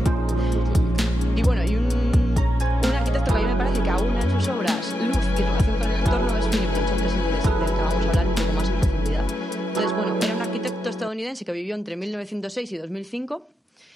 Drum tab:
HH |xxxxxxxxxxxxxxx-|xxxxxxxxxxxxxxx-|xxxxxxxxxxx-xxx-|
SD |----o-------o---|----o-------o---|----o-------o---|
BD |o--o--o--oo---o-|--------o-o-----|o--o--o---------|